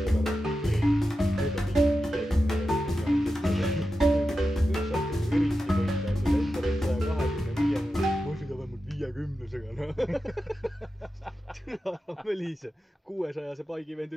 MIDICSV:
0, 0, Header, 1, 4, 480
1, 0, Start_track
1, 0, Tempo, 375469
1, 1526, Time_signature, 12, 3, 24, 8
1, 17775, End_track
2, 0, Start_track
2, 0, Title_t, "Balafon"
2, 0, Program_c, 0, 12
2, 0, Note_on_c, 0, 67, 67
2, 328, Note_off_c, 0, 67, 0
2, 331, Note_on_c, 0, 69, 69
2, 570, Note_on_c, 0, 67, 71
2, 572, Note_on_c, 0, 50, 71
2, 1048, Note_off_c, 0, 69, 0
2, 1049, Note_off_c, 0, 50, 0
2, 1050, Note_on_c, 0, 62, 82
2, 1287, Note_off_c, 0, 67, 0
2, 1519, Note_on_c, 0, 55, 84
2, 1528, Note_off_c, 0, 62, 0
2, 1762, Note_on_c, 0, 73, 73
2, 2002, Note_off_c, 0, 55, 0
2, 2240, Note_on_c, 0, 74, 72
2, 2242, Note_on_c, 0, 62, 85
2, 2482, Note_off_c, 0, 73, 0
2, 2722, Note_off_c, 0, 62, 0
2, 2724, Note_on_c, 0, 71, 80
2, 2961, Note_off_c, 0, 74, 0
2, 2963, Note_off_c, 0, 71, 0
2, 3203, Note_on_c, 0, 69, 67
2, 3440, Note_on_c, 0, 67, 66
2, 3441, Note_on_c, 0, 50, 81
2, 3919, Note_on_c, 0, 62, 84
2, 3921, Note_off_c, 0, 50, 0
2, 3922, Note_off_c, 0, 69, 0
2, 4160, Note_off_c, 0, 67, 0
2, 4397, Note_on_c, 0, 55, 95
2, 4399, Note_off_c, 0, 62, 0
2, 4637, Note_on_c, 0, 73, 75
2, 4878, Note_off_c, 0, 55, 0
2, 5117, Note_on_c, 0, 62, 83
2, 5121, Note_on_c, 0, 74, 76
2, 5358, Note_off_c, 0, 73, 0
2, 5591, Note_on_c, 0, 67, 66
2, 5594, Note_on_c, 0, 71, 85
2, 5598, Note_off_c, 0, 62, 0
2, 5836, Note_off_c, 0, 71, 0
2, 5840, Note_off_c, 0, 74, 0
2, 6075, Note_off_c, 0, 67, 0
2, 6081, Note_on_c, 0, 69, 75
2, 6317, Note_on_c, 0, 50, 76
2, 6317, Note_on_c, 0, 67, 65
2, 6798, Note_off_c, 0, 50, 0
2, 6798, Note_on_c, 0, 62, 85
2, 6799, Note_off_c, 0, 69, 0
2, 7037, Note_off_c, 0, 67, 0
2, 7274, Note_on_c, 0, 55, 94
2, 7278, Note_off_c, 0, 62, 0
2, 7520, Note_on_c, 0, 73, 72
2, 7756, Note_off_c, 0, 55, 0
2, 7999, Note_on_c, 0, 62, 77
2, 8239, Note_off_c, 0, 73, 0
2, 8477, Note_on_c, 0, 71, 72
2, 8478, Note_off_c, 0, 62, 0
2, 8479, Note_on_c, 0, 67, 60
2, 8718, Note_off_c, 0, 71, 0
2, 8959, Note_off_c, 0, 67, 0
2, 8964, Note_on_c, 0, 69, 64
2, 9193, Note_on_c, 0, 50, 76
2, 9198, Note_on_c, 0, 67, 67
2, 9676, Note_off_c, 0, 50, 0
2, 9679, Note_on_c, 0, 62, 77
2, 9681, Note_off_c, 0, 69, 0
2, 9918, Note_off_c, 0, 67, 0
2, 10159, Note_off_c, 0, 62, 0
2, 10166, Note_on_c, 0, 55, 75
2, 10214, Note_on_c, 0, 67, 77
2, 10268, Note_on_c, 0, 79, 82
2, 14963, Note_off_c, 0, 55, 0
2, 14986, Note_off_c, 0, 67, 0
2, 15013, Note_off_c, 0, 79, 0
2, 17775, End_track
3, 0, Start_track
3, 0, Title_t, "Upright bass"
3, 0, Program_c, 1, 32
3, 101, Note_on_c, 1, 38, 99
3, 641, Note_off_c, 1, 38, 0
3, 818, Note_on_c, 1, 33, 88
3, 1359, Note_off_c, 1, 33, 0
3, 1534, Note_on_c, 1, 31, 101
3, 1894, Note_off_c, 1, 31, 0
3, 2017, Note_on_c, 1, 31, 94
3, 2194, Note_off_c, 1, 31, 0
3, 2249, Note_on_c, 1, 38, 97
3, 2611, Note_off_c, 1, 38, 0
3, 2727, Note_on_c, 1, 38, 81
3, 2907, Note_off_c, 1, 38, 0
3, 2962, Note_on_c, 1, 38, 96
3, 3508, Note_off_c, 1, 38, 0
3, 3690, Note_on_c, 1, 33, 85
3, 4232, Note_off_c, 1, 33, 0
3, 4414, Note_on_c, 1, 31, 99
3, 4773, Note_off_c, 1, 31, 0
3, 4880, Note_on_c, 1, 31, 90
3, 5062, Note_off_c, 1, 31, 0
3, 5124, Note_on_c, 1, 38, 92
3, 5486, Note_off_c, 1, 38, 0
3, 5611, Note_on_c, 1, 38, 87
3, 5788, Note_off_c, 1, 38, 0
3, 5844, Note_on_c, 1, 38, 97
3, 6388, Note_off_c, 1, 38, 0
3, 6572, Note_on_c, 1, 33, 89
3, 7113, Note_off_c, 1, 33, 0
3, 7283, Note_on_c, 1, 31, 103
3, 7645, Note_off_c, 1, 31, 0
3, 7765, Note_on_c, 1, 31, 95
3, 7944, Note_off_c, 1, 31, 0
3, 8008, Note_on_c, 1, 38, 93
3, 8368, Note_off_c, 1, 38, 0
3, 8490, Note_on_c, 1, 38, 86
3, 8668, Note_off_c, 1, 38, 0
3, 8733, Note_on_c, 1, 38, 98
3, 9274, Note_off_c, 1, 38, 0
3, 9441, Note_on_c, 1, 33, 88
3, 9986, Note_off_c, 1, 33, 0
3, 10166, Note_on_c, 1, 31, 87
3, 14911, Note_off_c, 1, 31, 0
3, 17775, End_track
4, 0, Start_track
4, 0, Title_t, "Djembe"
4, 85, Note_on_c, 9, 62, 23
4, 85, Note_on_c, 9, 63, 71
4, 85, Note_on_c, 9, 64, 76
4, 212, Note_off_c, 9, 62, 0
4, 212, Note_off_c, 9, 63, 0
4, 212, Note_off_c, 9, 64, 0
4, 334, Note_on_c, 9, 62, 74
4, 462, Note_off_c, 9, 62, 0
4, 819, Note_on_c, 9, 64, 67
4, 940, Note_on_c, 9, 62, 51
4, 940, Note_on_c, 9, 63, 52
4, 947, Note_off_c, 9, 64, 0
4, 1059, Note_off_c, 9, 62, 0
4, 1059, Note_on_c, 9, 62, 23
4, 1068, Note_off_c, 9, 63, 0
4, 1187, Note_off_c, 9, 62, 0
4, 1297, Note_on_c, 9, 63, 66
4, 1412, Note_on_c, 9, 62, 57
4, 1425, Note_off_c, 9, 63, 0
4, 1534, Note_on_c, 9, 64, 67
4, 1540, Note_off_c, 9, 62, 0
4, 1662, Note_off_c, 9, 64, 0
4, 1775, Note_on_c, 9, 63, 65
4, 1903, Note_off_c, 9, 63, 0
4, 2015, Note_on_c, 9, 62, 70
4, 2133, Note_off_c, 9, 62, 0
4, 2133, Note_on_c, 9, 62, 25
4, 2133, Note_on_c, 9, 63, 60
4, 2244, Note_on_c, 9, 64, 75
4, 2261, Note_off_c, 9, 62, 0
4, 2261, Note_off_c, 9, 63, 0
4, 2372, Note_off_c, 9, 64, 0
4, 2605, Note_on_c, 9, 62, 56
4, 2605, Note_on_c, 9, 63, 59
4, 2732, Note_off_c, 9, 62, 0
4, 2732, Note_off_c, 9, 63, 0
4, 2949, Note_on_c, 9, 62, 24
4, 2949, Note_on_c, 9, 63, 81
4, 2949, Note_on_c, 9, 64, 77
4, 3076, Note_off_c, 9, 62, 0
4, 3076, Note_off_c, 9, 63, 0
4, 3076, Note_off_c, 9, 64, 0
4, 3189, Note_on_c, 9, 62, 77
4, 3317, Note_off_c, 9, 62, 0
4, 3431, Note_on_c, 9, 63, 79
4, 3559, Note_off_c, 9, 63, 0
4, 3682, Note_on_c, 9, 64, 74
4, 3802, Note_on_c, 9, 62, 55
4, 3802, Note_on_c, 9, 63, 55
4, 3810, Note_off_c, 9, 64, 0
4, 3928, Note_off_c, 9, 62, 0
4, 3928, Note_on_c, 9, 62, 25
4, 3930, Note_off_c, 9, 63, 0
4, 4056, Note_off_c, 9, 62, 0
4, 4168, Note_on_c, 9, 63, 73
4, 4288, Note_on_c, 9, 62, 64
4, 4296, Note_off_c, 9, 63, 0
4, 4407, Note_on_c, 9, 64, 74
4, 4415, Note_off_c, 9, 62, 0
4, 4535, Note_off_c, 9, 64, 0
4, 4649, Note_on_c, 9, 63, 73
4, 4777, Note_off_c, 9, 63, 0
4, 5013, Note_on_c, 9, 62, 25
4, 5013, Note_on_c, 9, 63, 62
4, 5126, Note_on_c, 9, 64, 73
4, 5141, Note_off_c, 9, 62, 0
4, 5141, Note_off_c, 9, 63, 0
4, 5254, Note_off_c, 9, 64, 0
4, 5482, Note_on_c, 9, 62, 55
4, 5482, Note_on_c, 9, 63, 59
4, 5610, Note_off_c, 9, 62, 0
4, 5610, Note_off_c, 9, 63, 0
4, 5829, Note_on_c, 9, 62, 24
4, 5829, Note_on_c, 9, 63, 77
4, 5829, Note_on_c, 9, 64, 77
4, 5957, Note_off_c, 9, 62, 0
4, 5957, Note_off_c, 9, 63, 0
4, 5957, Note_off_c, 9, 64, 0
4, 6063, Note_on_c, 9, 62, 76
4, 6191, Note_off_c, 9, 62, 0
4, 6313, Note_on_c, 9, 63, 76
4, 6441, Note_off_c, 9, 63, 0
4, 6549, Note_on_c, 9, 64, 69
4, 6672, Note_on_c, 9, 63, 51
4, 6677, Note_off_c, 9, 64, 0
4, 6799, Note_on_c, 9, 62, 24
4, 6800, Note_off_c, 9, 63, 0
4, 6927, Note_off_c, 9, 62, 0
4, 7037, Note_on_c, 9, 63, 67
4, 7154, Note_on_c, 9, 62, 61
4, 7165, Note_off_c, 9, 63, 0
4, 7278, Note_off_c, 9, 62, 0
4, 7278, Note_on_c, 9, 62, 24
4, 7278, Note_on_c, 9, 64, 79
4, 7392, Note_off_c, 9, 62, 0
4, 7392, Note_on_c, 9, 62, 23
4, 7406, Note_off_c, 9, 64, 0
4, 7514, Note_off_c, 9, 62, 0
4, 7514, Note_on_c, 9, 62, 25
4, 7514, Note_on_c, 9, 63, 73
4, 7642, Note_off_c, 9, 62, 0
4, 7642, Note_off_c, 9, 63, 0
4, 7870, Note_on_c, 9, 62, 22
4, 7870, Note_on_c, 9, 63, 55
4, 7995, Note_on_c, 9, 64, 66
4, 7997, Note_off_c, 9, 62, 0
4, 7997, Note_off_c, 9, 63, 0
4, 8123, Note_off_c, 9, 64, 0
4, 8363, Note_on_c, 9, 62, 58
4, 8363, Note_on_c, 9, 63, 60
4, 8490, Note_off_c, 9, 62, 0
4, 8490, Note_off_c, 9, 63, 0
4, 8716, Note_on_c, 9, 62, 23
4, 8716, Note_on_c, 9, 63, 77
4, 8716, Note_on_c, 9, 64, 72
4, 8833, Note_off_c, 9, 62, 0
4, 8833, Note_on_c, 9, 62, 23
4, 8844, Note_off_c, 9, 63, 0
4, 8844, Note_off_c, 9, 64, 0
4, 8945, Note_on_c, 9, 64, 45
4, 8961, Note_off_c, 9, 62, 0
4, 9073, Note_off_c, 9, 64, 0
4, 9188, Note_on_c, 9, 64, 50
4, 9316, Note_off_c, 9, 64, 0
4, 9428, Note_on_c, 9, 64, 45
4, 9556, Note_off_c, 9, 64, 0
4, 9673, Note_on_c, 9, 62, 55
4, 9801, Note_off_c, 9, 62, 0
4, 9917, Note_on_c, 9, 62, 58
4, 10045, Note_off_c, 9, 62, 0
4, 10152, Note_on_c, 9, 64, 77
4, 10280, Note_off_c, 9, 64, 0
4, 17775, End_track
0, 0, End_of_file